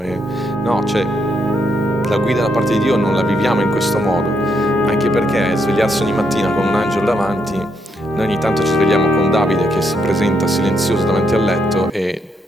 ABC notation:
X:1
M:4/4
L:1/8
Q:1/4=60
K:Ab
V:1 name="Trumpet"
A3 B c2 B2 | A3 G F3 z | G3 A B2 A2 |]
V:2 name="Trumpet"
E8- | E2 D4- D z | E4 C4 |]
V:3 name="French horn" clef=bass
A,8 | A,6- A, z | B,4 A,4 |]
V:4 name="Trombone" clef=bass
C,8 | D,6- D, z | B,,4 C,4 |]
V:5 name="Tuba" clef=bass
A,,,8 | F,,,6- F,,, z | E,,4 F,,4 |]